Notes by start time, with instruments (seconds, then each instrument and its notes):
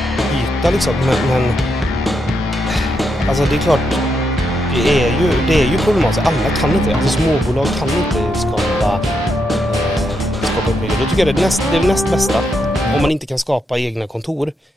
Already playing: picked electric bass D1, distorted electric guitar D2
0.17 picked electric bass C2, distorted electric guitar C3, snare, ride bell
0.64 picked electric bass F1, distorted electric guitar F2, kick, ride bell
0.77 snare
1.01 snare
1.11 picked electric bass D1, distorted electric guitar D2, snare, ride bell
1.58 picked electric bass C2, distorted electric guitar C3, kick, ride bell
1.81 picked electric bass D1, distorted electric guitar D2, kick
2.06 picked electric bass D1, distorted electric guitar D2, snare, ride bell
2.28 picked electric bass A1, distorted electric guitar A2, kick
2.53 ride bell
2.65 snare
2.75 picked electric bass D1, distorted electric guitar D2, kick
2.97 picked electric bass D1, distorted electric guitar D2, snare, ride bell
3.20 picked electric bass G1, distorted electric guitar G2, kick
3.44 picked electric bass D1, distorted electric guitar D2, kick, ride bell
3.68 snare
3.90 picked electric bass C2, distorted electric guitar C3, snare, ride bell
4.37 picked electric bass F1, distorted electric guitar F2, kick, ride bell
4.73 snare
4.84 picked electric bass D1, distorted electric guitar D2, snare, ride bell
5.32 picked electric bass C2, distorted electric guitar C3, kick, ride bell
5.54 picked electric bass D1, distorted electric guitar D2, kick, snare
5.78 picked electric bass D1, distorted electric guitar D2, snare, ride bell
6.01 picked electric bass A1, distorted electric guitar A2, kick
6.25 picked electric bass G#1, distorted electric guitar G#2, kick, ride bell
6.37 snare
6.48 picked electric bass D1, distorted electric guitar D2
6.71 high tom
6.93 picked electric bass C2, distorted electric guitar C3, mid tom
7.06 snare
7.17 picked electric bass D1, distorted electric guitar D2 A2 D3, kick, closed hi-hat
7.40 picked electric bass D1, distorted electric guitar D2 A2, kick, closed hi-hat
7.62 picked electric bass D1, distorted electric guitar D2 A2, snare, closed hi-hat
7.86 picked electric bass D1, distorted electric guitar D2 A2 D3, flugelhorn D4, closed hi-hat
8.10 picked electric bass D1, distorted electric guitar D2 A2, flugelhorn F4, kick, closed hi-hat
8.33 picked electric bass D1, distorted electric guitar D2 A2, closed hi-hat
8.57 picked electric bass D1, distorted electric guitar D2 A2 D3, flugelhorn C5, snare, closed hi-hat
8.81 picked electric bass F#1, distorted electric guitar D2 A2, flugelhorn D5, kick, closed hi-hat
9.03 picked electric bass D1, distorted electric guitar D2 A2 D3, flugelhorn F5, kick, closed hi-hat
9.27 picked electric bass D1, distorted electric guitar D2 A2, flugelhorn D5, kick, closed hi-hat
9.50 picked electric bass D1, distorted electric guitar D2 A2, snare, closed hi-hat
9.72 picked electric bass D1, distorted electric guitar D2 A2 D3, closed hi-hat
9.97 picked electric bass D1, distorted electric guitar D2 A2, kick, closed hi-hat
10.08 snare
10.19 picked electric bass D1, distorted electric guitar D2 A2, closed hi-hat
10.32 snare
10.41 picked electric bass D1, distorted electric guitar D2 A2 D3, snare, closed hi-hat
10.65 picked electric bass F#1, distorted electric guitar D2 A2, kick, closed hi-hat
10.89 picked electric bass C2, distorted electric guitar C3 G3 C4, kick, closed hi-hat
11.13 picked electric bass C2, distorted electric guitar C3 G3, kick, closed hi-hat
11.36 picked electric bass C2, distorted electric guitar C3 G3, snare, closed hi-hat
11.59 picked electric bass C2, distorted electric guitar C3 G3 C4, flugelhorn D4, closed hi-hat
11.82 picked electric bass C2, distorted electric guitar C3 G3, flugelhorn G4, kick, closed hi-hat
12.05 picked electric bass C2, distorted electric guitar C3 G3, closed hi-hat
12.27 picked electric bass C2, distorted electric guitar C3 G3, flugelhorn C5, snare, closed hi-hat
12.31 distorted electric guitar C4
12.52 picked electric bass E1, distorted electric guitar C3 G3, flugelhorn D5, kick, closed hi-hat
12.75 picked electric bass C2, distorted electric guitar C3 G3 C4, flugelhorn G5, kick, closed hi-hat
12.99 picked electric bass C2, distorted electric guitar C3 G3, flugelhorn C5, kick, closed hi-hat